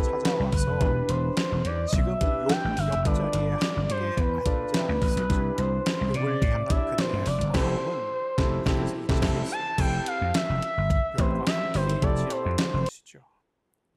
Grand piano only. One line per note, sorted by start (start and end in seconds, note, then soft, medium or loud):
0.00 0.40 C4 medium
0.00 0.40 E4 medium
0.00 0.40 G4 medium
0.00 0.40 A4 medium
0.80 1.37 D4 medium
0.80 1.37 E4 medium
0.80 1.37 G4 medium
0.80 1.37 B4 medium
2.21 2.64 D4 medium
2.21 2.64 E4 medium
2.21 2.64 G4 medium
2.21 2.64 B4 medium
3.05 3.61 D4 medium
3.05 3.62 F4 medium
3.05 3.62 A4 medium
3.05 3.62 B4 medium
4.45 4.88 D4 medium
4.45 4.89 F4 medium
4.45 4.89 A4 medium
4.45 4.89 D5 medium
5.29 5.86 D4 medium
5.29 5.86 E4 medium
5.29 5.86 G4 medium
5.29 5.86 B4 medium
6.70 7.13 D4 medium
6.70 7.13 E4 medium
6.70 7.13 G4 medium
6.70 6.77 C#5 medium
6.77 7.16 D5 medium
7.54 7.73 C4 loud
7.54 7.73 E4 loud
7.54 7.73 G4 loud
7.54 7.73 A4 loud
8.37 8.57 C4 medium
8.37 8.57 E4 medium
8.37 8.57 G4 loud
8.37 8.58 A4 loud
8.66 8.85 C4 loud
8.66 8.85 E4 loud
8.66 8.86 G4 loud
8.66 8.86 A4 medium
9.09 9.20 C4 medium
9.09 9.20 E4 loud
9.09 9.20 G4 loud
9.09 9.20 A4 medium
9.22 9.41 C4 loud
9.22 9.41 E4 loud
9.22 9.41 G4 loud
9.22 9.42 A4 loud
9.78 10.34 C4 medium
9.78 10.34 E4 medium
9.78 10.35 G4 medium
9.78 10.35 A4 medium
11.18 11.46 C4 medium
11.18 11.46 E4 medium
11.18 11.47 G4 medium
11.18 11.47 B4 medium
11.74 11.89 C4 medium
11.74 11.89 E4 medium
11.74 11.89 G4 medium
11.74 11.90 B4 medium
12.02 12.59 C4 medium
12.02 12.59 E4 medium
12.02 12.59 G4 medium
12.02 12.59 A4 medium